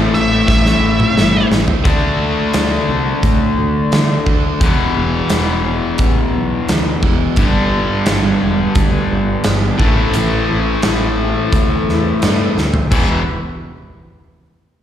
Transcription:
Already playing: A2 E3 A3 C4 E4 A4 C5
0.00 A3 C4 E4
0.14 A1 E4 A4 E5, muted overdriven electric guitar stroke, snare
0.32 A3 C4 E4
0.48 A1 E3 C4 E4 A4 E5, kick, snare
0.66 A3 C4 E4, snare
0.81 E3 C4 A4
0.86 A3 C4 E4
1.00 A3 C4 E4, mid tom
1.16 G1 A2 E3 A3 C4 E4 A4, snare
1.35 A3 C4 E4
1.51 A1 C4 E4 A4, snare
1.68 A3 C4 E4, floor tom
1.84 D2 D3 A3 D4 F#4, kick, closed hi-hat
1.88 D4
2.19 A3 D4 F#4
2.52 D2 D3 A3 D4 F#4, snare, closed hi-hat
2.88 C2 A3 F#4
3.21 A2 D3 A3 D4 F#4, kick, closed hi-hat
3.56 D2 A3 D4 F#4
3.91 D3 A3 D4 F#4, snare, closed hi-hat
4.25 D2 A3 D4 F#4, kick
4.29 D3
4.60 E1 E2 B2 E3 G3 B3 G4, kick, closed hi-hat
4.64 E3
4.94 E1 E3 G3 B3 G4
5.28 E1 E2 B2 E3 G3 B3 G4, snare, closed hi-hat
5.65 E3 G3 B3 G4
5.98 A1 E3 G3 B3 G4, kick, closed hi-hat
6.33 B1 E3 G3 B3 G4
6.67 D2 E2 B2 E3 G3 B3 G4, snare, closed hi-hat
7.01 E1 B2 E3 G3 B3 G4, kick
7.06 E2
7.34 G1 G2 D3 B3 D4 G4 B4, kick, closed hi-hat
7.38 D3 G3 B3 D4 G4
7.72 G3 B3 D4 G4
8.05 G1 G2 D3 G3 B3 D4 G4, snare, closed hi-hat
8.41 E1 G3 B3 D4 G4
8.74 D2 G3 B3 D4 G4, kick, closed hi-hat
9.11 G1 G3 B3 D4 G4
9.44 G1 G2 D3 G3 B3 D4 G4, snare, closed hi-hat
9.78 A1 A2 E3 A3 C4 C#4 E4 F4 A4 A#4 C#5, kick
9.99 C4 E4 A4 C5
10.13 A1 A2 E3 C4 E4 A4, closed hi-hat
10.48 A1 C4 E4 A4
10.82 A1 A2 E3 C4 E4 A4, snare, closed hi-hat
11.17 C4 E4
11.50 D2 E3 C4 E4 A4, kick, closed hi-hat
11.84 C4 E4 A4
11.88 E2, snare
12.18 A2 E3 C4 E4 A4
12.22 G2 A2 E3 A3, snare, closed hi-hat
12.56 D2 C4 E4 A4, snare
12.74 floor tom
12.88 E1 E2 B2 E3 G3 B3 E4 G4, kick
12.92 E2 B2 E3 B3 G4 B4, crash

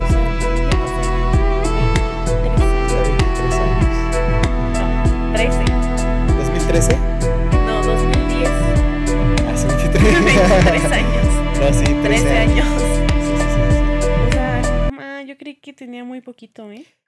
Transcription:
Already playing: E1 E3 E4 B4 E5
0.10 E4, kick, shaker
0.41 B4, shaker
0.56 shaker
0.71 E4 F#4, finger snap, kick
0.87 shaker
1.02 E5, shaker
1.33 E4 G4, kick, shaker
1.65 E4 A4, shaker
1.80 mid tom
1.95 E4, finger snap, kick, shaker
2.27 B4, mid tom, shaker
2.51 A4
2.57 E4 G4, kick, shaker
2.89 B4, shaker
3.04 shaker
3.19 E4 F#4, finger snap, kick
3.35 shaker
3.51 E5, shaker
3.66 mid tom
3.81 E4, kick, shaker
4.12 B4, shaker
4.28 mid tom
4.43 B3 E4, finger snap, kick, shaker
4.59 mid tom
4.74 E5, shaker
5.05 B3 E4, kick, shaker
5.37 B4, shaker
5.52 shaker
5.67 E4, finger snap, kick
5.82 shaker
5.98 E5, shaker
6.28 E4 G4, kick, shaker
6.60 E4, shaker
6.75 mid tom, shaker
6.90 E4, finger snap, kick, shaker
7.21 B4, mid tom, shaker
7.51 E1 D4 F#4, kick, shaker
7.66 B4
7.81 B4 D5, shaker
7.99 shaker
8.14 D4 E4, finger snap, kick
8.29 shaker
8.45 D5, shaker
8.60 mid tom
8.76 D4, kick, shaker
9.07 B4, shaker
9.22 mid tom
9.38 B3 D4, finger snap, kick, shaker
9.53 mid tom
9.69 D5, shaker
9.99 D4 F#4, kick, shaker
10.31 B4, shaker
10.47 shaker
10.61 D4 E4, finger snap, kick
10.78 shaker
10.92 D4 D5, shaker
11.23 D4, kick, shaker
11.55 D4, shaker
11.71 mid tom
11.84 D4, finger snap, kick, shaker
12.16 B4, mid tom, shaker
12.46 D4, kick, shaker
12.78 B4, shaker
12.94 shaker
13.08 D4, finger snap, kick
13.25 shaker
13.40 D5, shaker
13.55 mid tom
13.70 D4, kick, shaker
14.02 B4, shaker
14.17 mid tom
14.32 B3 D4, finger snap, kick, shaker
14.48 mid tom
14.64 D5, shaker

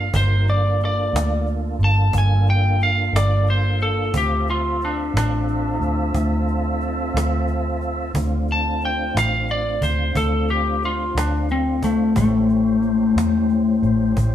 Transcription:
Already playing: F5
0.14 G1 A#3 D#4 F#4 A#4 C5, cajon bass
0.47 A#3 D4 F4 A4 D5, cajon slap
0.80 cajon slap
0.85 D5
1.13 D2, cajon slap
1.47 cajon slap
1.79 G1, cajon slap
1.84 A5
2.13 G1, cajon bass, cajon slap
2.18 G#5
2.47 G5, cajon slap
2.80 F5, cajon slap
3.13 G1 D5, cajon slap
3.47 C5, cajon slap
3.80 A4, cajon slap
4.14 D2 C4 F4 G4 A4 E5, cajon bass
4.48 F4, cajon slap
4.81 D4, cajon slap
5.14 A1 D4, cajon slap
5.48 cajon slap
5.80 D2, cajon slap
6.14 D2, cajon bass, cajon slap
6.48 cajon slap
6.81 cajon slap
7.14 D2, cajon slap
7.48 cajon slap
7.81 cajon slap
8.14 D2 A3 C4 D4 F4, cajon bass
8.48 A5, cajon slap
8.81 cajon slap
8.85 G5
9.15 A1 F5, cajon slap
9.48 D5, cajon slap
9.81 D2 C5, cajon bass
10.15 D2 A4, cajon bass
10.48 G4, cajon slap
10.83 F4, cajon slap
11.15 D2 D4, cajon slap
11.49 C4, cajon slap
11.83 A3, cajon bass
12.16 A1 A3 C#4 E4 G4 C5, cajon bass
12.49 cajon slap
12.83 cajon slap
13.16 E2, cajon slap
13.49 cajon slap
13.82 A1, cajon slap
14.16 A1, cajon bass, cajon slap

